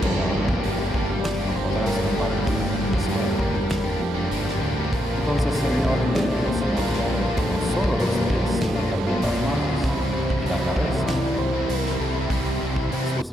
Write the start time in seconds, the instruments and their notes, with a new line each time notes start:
0.02 fingered electric bass G1, overdriven electric guitar G2 D3 G3 A#3 D4 G4, twelve-string acoustic guitar F3, analog synth pad G4 F5 G5, soft synth lead A#4, kick, crash
0.32 fingered electric bass G1, overdriven electric guitar G3 A#3 D4 G4
0.48 overdriven electric guitar G3 A#3 D4 G4, kick
0.63 fingered electric bass G1, overdriven electric guitar G2 D3 G3 A#3 D4 G4, twelve-string acoustic guitar A#3, open hi-hat
0.79 overdriven electric guitar G3 A#3 D4 G4
0.93 fingered electric bass G1, overdriven electric guitar G3 A#3 D4 G4, twelve-string acoustic guitar D4, kick
1.09 muted overdriven electric guitar stroke
1.24 fingered electric bass G1, twelve-string acoustic guitar F3, soft synth lead D5, snare, open hi-hat
1.40 overdriven electric guitar G3 A#3 D4 G4
1.56 fingered electric bass G1, twelve-string acoustic guitar F3, overdriven electric guitar G3 A#3 D4 G4, soft synth lead C5, muted overdriven electric guitar stroke
1.71 overdriven electric guitar G3 A#3 D4 G4
1.85 fingered electric bass G1, overdriven electric guitar G2 D3 G3 A#3 D4 G4, twelve-string acoustic guitar F3, soft synth lead A#4, open hi-hat
2.16 fingered electric bass G1, twelve-string acoustic guitar F3, overdriven electric guitar G3 A#3 D4 G4, soft synth lead A4
2.30 overdriven electric guitar G3 A#3 D4 G4
2.47 fingered electric bass G1, overdriven electric guitar G2 D3 G3 A#3 D4 G4, twelve-string acoustic guitar F3, soft synth lead G4, kick, open hi-hat
2.77 fingered electric bass G1, overdriven electric guitar G3 A#3 D4 G4
2.93 overdriven electric guitar G3 A#3 D4 G4, kick
3.08 fingered electric bass G2, overdriven electric guitar G2 D3 G3 A#3 D4 G4, twelve-string acoustic guitar A#3, open hi-hat
3.23 overdriven electric guitar G3 A#3 D4 G4
3.39 fingered electric bass G1, overdriven electric guitar G3 A#3 D4 G4, twelve-string acoustic guitar D4, soft synth lead A#4, kick
3.55 muted overdriven electric guitar stroke
3.70 fingered electric bass G1, twelve-string acoustic guitar F3, snare, open hi-hat
3.84 overdriven electric guitar G3 A#3 D4 G4
3.99 fingered electric bass F2, twelve-string acoustic guitar F3, overdriven electric guitar G3 A#3 D4 G4, muted overdriven electric guitar stroke
4.14 overdriven electric guitar G3 A#3 D4 G4
4.30 fingered electric bass G1, overdriven electric guitar G2 D3 G3 A#3 D4 G4, twelve-string acoustic guitar F3, open hi-hat
4.48 snare
4.60 fingered electric bass D2, twelve-string acoustic guitar F3, overdriven electric guitar G3 A#3 D4 G4
4.77 overdriven electric guitar G3 A#3 D4 G4
4.91 fingered electric bass A#1, overdriven electric guitar A#2 D3 A#3 D4 F4, twelve-string acoustic guitar F3, soft synth lead A#4, analog synth pad D5 A5, kick, open hi-hat
5.22 fingered electric bass A#1, overdriven electric guitar D3 A#3 D4 F4
5.37 overdriven electric guitar A#3 D4 F4, kick
5.52 fingered electric bass A#1, overdriven electric guitar A#2 D3 A#3 D4 F4, open hi-hat
5.69 overdriven electric guitar A#3 D4 F4
5.84 fingered electric bass A#1, overdriven electric guitar D3 A#3 D4 F4, twelve-string acoustic guitar D4, kick
6.01 muted overdriven electric guitar stroke
6.15 fingered electric bass A#1, twelve-string acoustic guitar F3, soft synth lead D5, snare, open hi-hat
6.30 overdriven electric guitar A#3 D4 F4
6.45 fingered electric bass A#1, overdriven electric guitar D3 A#3 D4 F4, twelve-string acoustic guitar F3, soft synth lead C5, muted overdriven electric guitar stroke
6.60 overdriven electric guitar A#3 D4 F4
6.75 fingered electric bass A#1, overdriven electric guitar A#2 D3 A#3 D4 F4, twelve-string acoustic guitar F3, soft synth lead A#4, open hi-hat
6.93 snare
7.06 fingered electric bass A#1, overdriven electric guitar D3 A#3 D4 F4, twelve-string acoustic guitar F3
7.21 overdriven electric guitar A#3 D4 F4
7.36 fingered electric bass A#1, overdriven electric guitar A#2 D3 A#3 D4 F4, twelve-string acoustic guitar F3, soft synth lead A4, kick, open hi-hat
7.68 fingered electric bass A#1, overdriven electric guitar D3 A#3 D4 F4
7.83 overdriven electric guitar A#3 D4 F4, kick
7.99 overdriven electric guitar A#2 D3 A#3 D4 F4, fingered electric bass A#2, soft synth lead A#4, open hi-hat
8.14 overdriven electric guitar A#3 D4 F4
8.29 fingered electric bass A#1, overdriven electric guitar D3 A#3 D4 F4, twelve-string acoustic guitar D4, kick
8.46 muted overdriven electric guitar stroke
8.61 fingered electric bass A#1, twelve-string acoustic guitar F3, soft synth lead A4, snare, open hi-hat
8.76 overdriven electric guitar A#3 D4 F4
8.91 fingered electric bass G2, overdriven electric guitar D3 A#3 D4 F4, twelve-string acoustic guitar F3, muted overdriven electric guitar stroke
9.07 overdriven electric guitar A#3 D4 F4
9.22 fingered electric bass A#1, overdriven electric guitar A#2 D3 A#3 D4 F4, twelve-string acoustic guitar F3, soft synth lead D5, open hi-hat
9.53 fingered electric bass D2, overdriven electric guitar D3 A#3 D4 F4, twelve-string acoustic guitar F3
9.68 overdriven electric guitar A#3 D4 F4
9.83 fingered electric bass C2, overdriven electric guitar C3 E3 G3 C4 E4, twelve-string acoustic guitar G3, analog synth pad G4 E5 C6, soft synth lead C5, kick, open hi-hat
10.15 fingered electric bass C2, overdriven electric guitar E3 G3 C4 E4
10.30 overdriven electric guitar G3 C4 E4, kick
10.45 fingered electric bass C2, overdriven electric guitar C3 E3 G3 C4 E4, twelve-string acoustic guitar C4, open hi-hat
10.61 overdriven electric guitar G3 C4 E4
10.76 fingered electric bass C2, overdriven electric guitar E3 G3 C4 E4, twelve-string acoustic guitar E4, kick
10.91 muted overdriven electric guitar stroke
11.07 fingered electric bass C2, twelve-string acoustic guitar G3, soft synth lead D5, snare, open hi-hat
11.21 overdriven electric guitar G3 C4 E4
11.37 fingered electric bass C2, overdriven electric guitar E3 G3 C4 E4, twelve-string acoustic guitar G3, soft synth lead C5, muted overdriven electric guitar stroke
11.53 overdriven electric guitar G3 C4 E4
11.68 fingered electric bass C2, overdriven electric guitar C3 E3 G3 C4 E4, twelve-string acoustic guitar G3, soft synth lead A#4, open hi-hat
11.86 snare
11.99 fingered electric bass C2, overdriven electric guitar E3 G3 C4 E4, soft synth lead A4
12.14 overdriven electric guitar G3 C4 E4
12.29 fingered electric bass C2, overdriven electric guitar C3 E3 G3 C4 E4, twelve-string acoustic guitar G3, soft synth lead G4, kick, open hi-hat
12.60 fingered electric bass C2, overdriven electric guitar E3 G3 C4 E4
12.76 overdriven electric guitar G3 C4 E4, kick
12.90 overdriven electric guitar C3 E3 G3 C4 E4, fingered electric bass C3, twelve-string acoustic guitar C4, open hi-hat
13.07 overdriven electric guitar G3 C4 E4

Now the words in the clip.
te lavo, no podrás compartir mi suerte. Entonces, Señor, le dijo Simón Pedro, no solo los pies, sino también las manos y la cabeza. Jesús